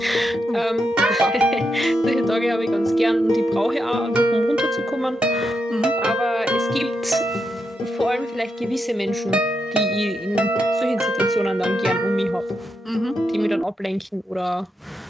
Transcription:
Already playing: steel-string acoustic guitar G3 A#3
0.15 steel-string acoustic guitar A#4
0.34 steel-string acoustic guitar G2
0.78 steel-string acoustic guitar A#4
0.97 steel-string acoustic guitar G3, resonator guitar played with a steel bar C5 D#5
1.20 resonator guitar played with a steel bar E5 G5
1.41 steel-string acoustic guitar A#3, resonator guitar played with a steel bar G5
1.60 steel-string acoustic guitar C3 D4
1.83 steel-string acoustic guitar E4
2.04 steel-string acoustic guitar A#3
2.24 steel-string acoustic guitar G3
2.67 steel-string acoustic guitar E4
2.86 steel-string acoustic guitar G2
3.29 steel-string acoustic guitar A#4
3.52 steel-string acoustic guitar G3
3.93 steel-string acoustic guitar A#3
4.14 steel-string acoustic guitar C3, resonator guitar played with a steel bar A#4
4.58 resonator guitar played with a steel bar C5
4.77 steel-string acoustic guitar G3
5.22 steel-string acoustic guitar A#3, resonator guitar played with a steel bar D#5
5.42 steel-string acoustic guitar G2 A#4
5.84 resonator guitar played with a steel bar E5
6.04 steel-string acoustic guitar G3, resonator guitar played with a steel bar C5
6.47 steel-string acoustic guitar A#3, resonator guitar played with a steel bar C5
6.69 steel-string acoustic guitar C3
7.12 resonator guitar played with a steel bar E5
7.34 steel-string acoustic guitar G3
7.80 steel-string acoustic guitar A#3
7.99 steel-string acoustic guitar G2 A#4
8.64 steel-string acoustic guitar G3
9.07 steel-string acoustic guitar A#3
9.29 steel-string acoustic guitar C3
9.33 resonator guitar played with a steel bar D#5
9.76 resonator guitar played with a steel bar D#5
9.92 steel-string acoustic guitar G3
10.35 steel-string acoustic guitar A#3, resonator guitar played with a steel bar E5
10.55 steel-string acoustic guitar G2 A#4
10.59 resonator guitar played with a steel bar E5
11.00 resonator guitar played with a steel bar C5
11.20 steel-string acoustic guitar G3, resonator guitar played with a steel bar A#4
11.63 steel-string acoustic guitar A#3, resonator guitar played with a steel bar C5
11.85 steel-string acoustic guitar C3, resonator guitar played with a steel bar A#4
12.50 steel-string acoustic guitar G3
12.95 steel-string acoustic guitar A#3
13.16 steel-string acoustic guitar G2 E4

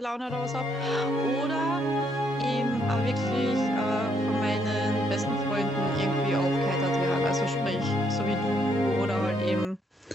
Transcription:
0.28 cello section C#3, harp C#3, viola section C#4, violin section A#4 F5
0.72 harp C#4, violin section F#5
1.13 harp F4, violin section G#5
1.56 viola section D#4, violin section G#4 G#5, harp C#5
1.98 viola section C#4, harp F4
2.40 viola section A#3, harp G#4
2.78 cello section G#2, harp G#2, violin section G#4 F5
2.82 viola section C4
3.20 harp F#3, violin section F#4
3.62 violin section G#4, harp A4
4.04 viola section C4, harp F#4, violin section D#5
4.45 harp A4
4.86 harp C4
5.24 harp C#3, cello section C#3, viola section C#4, violin section F5
5.68 harp C#4, viola section D#4
6.10 viola section C#4, harp F4
6.50 violin section A#4, harp C#5
6.95 harp F4
7.39 harp G#4
7.81 cello section G#2, harp G#2, viola section C4, violin section G#4 F5
8.25 harp F#3, violin section G#4
8.69 harp G#4, violin section A#4
9.16 viola section D#4, harp F#4, violin section C5 D#5

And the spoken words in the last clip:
Laune oder was habe. Oder eben auch wirklich äh, von meinen besten Freunden irgendwie aufgeheitert werden. Also sprich, so wie du oder halt eben,